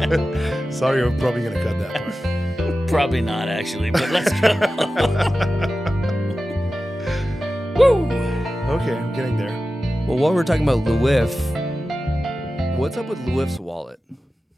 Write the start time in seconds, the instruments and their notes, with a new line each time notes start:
Already playing: fretless electric bass D2, fm electric piano D3 F4 A4 C5 D5, clean electric guitar F3 A3 D4, grand piano A4
0.17 clean electric guitar C4, fm electric piano F4 A4 C5 E5
0.35 fretless electric bass D2
0.52 fretless electric bass D3, clean electric guitar A3, grand piano C5
0.86 clean electric guitar C4, grand piano D5
1.04 fretless electric bass D2
1.21 clean electric guitar A3, grand piano D5
1.55 fretless electric bass F2, clean electric guitar C4, grand piano C5
1.89 clean electric guitar A3, grand piano C5
2.24 fretless electric bass F2, clean electric guitar C4, grand piano C5
2.58 fretless electric bass E2, clean electric guitar E3, fm electric piano E3 E4 G4 B4 D5, grand piano B4
2.93 clean electric guitar D4, fm electric piano E4 G4 B4 D5
3.11 fretless electric bass E2
3.28 fretless electric bass E3, clean electric guitar B3
3.62 clean electric guitar D4
3.79 fretless electric bass E2
3.97 clean electric guitar B3
4.31 fretless electric bass G2, clean electric guitar D4, fm electric piano A5
4.66 clean electric guitar B3, fm electric piano G5
5.00 fretless electric bass G1, fm electric piano G2 F4 G4 A#4 D5 F5, clean electric guitar F3
5.34 clean electric guitar F3, grand piano A#4
5.69 clean electric guitar D4, fm electric piano F4 G4 A#4 D5
5.86 fretless electric bass G1
6.03 fretless electric bass G2, clean electric guitar A#3, grand piano C5
6.37 clean electric guitar D4, grand piano D5
6.56 fretless electric bass F2
6.72 clean electric guitar A#3, grand piano D5
7.06 fretless electric bass G1, clean electric guitar D4, grand piano C5
7.41 clean electric guitar A#3, grand piano D5
7.75 fretless electric bass A#1, fm electric piano A#2 F4 A4 A#4 D5, clean electric guitar F3, grand piano F5
8.10 clean electric guitar F3, grand piano A#4
8.44 clean electric guitar D4, fm electric piano F4 E5 A5 A#5
8.62 fretless electric bass A#1
8.79 fretless electric bass A#2, clean electric guitar A3
9.14 clean electric guitar D4
9.31 fretless electric bass A2
9.49 clean electric guitar A3
9.83 fretless electric bass A#1, clean electric guitar D4
10.17 clean electric guitar A3
10.52 fretless electric bass A1, clean electric guitar D4
10.86 fretless electric bass D2, fm electric piano D3 F4 A4 C5 D5, clean electric guitar F3, grand piano C5
11.20 clean electric guitar C4, fm electric piano F4 A4 C5 D5
11.38 fretless electric bass D2
11.55 fretless electric bass D3, clean electric guitar A3, grand piano E5
11.90 clean electric guitar C4, grand piano F5
12.07 fretless electric bass D2
12.24 clean electric guitar A3, grand piano F5
12.59 fretless electric bass F2, clean electric guitar C4, grand piano E5
12.93 clean electric guitar A3
13.28 fretless electric bass F2, clean electric guitar C4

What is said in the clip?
Sorry, we're probably gonna cut that part. Probably not actually, but let's go. Woo! Okay, we're getting there. Well, while we're talking about Louis, what's up with Louis's wallet?